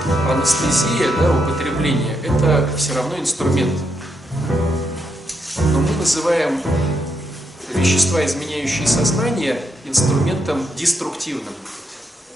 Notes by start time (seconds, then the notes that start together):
0.05 E2 D3 E3 G3 B3 E4
0.09 G4 B4 E5
0.59 B1 B2 D3 G3 B3 E4
1.16 E2 D3 E3 G3 B3 E4
1.72 B1 B2 D3 G3 B3 E4
2.28 D2 D3 A3 C4 F#4
3.40 F#1 F#2 C3 F#3 A3 F#4
4.22 D2
4.30 C#2
4.36 D2
4.43 D#2
4.48 E2 E3 G3 B3 G4
5.57 D#2 D#3 F#3 B3 F#4
6.65 E2 D3 E3 G3 B3 E4
7.74 F#1 F#2 C#3 F#3 A#3 E4
8.57 A1
8.64 G#1
8.71 A1
8.79 A#1
8.85 B1 B2 D#3 A3 B3 F#4
9.96 F#1 F#2 D#3 A3 B3 F#4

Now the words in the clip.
анестезия, да, употребление, это все равно инструмент. Но мы называем вещества, изменяющие сознание, инструментом деструктивным.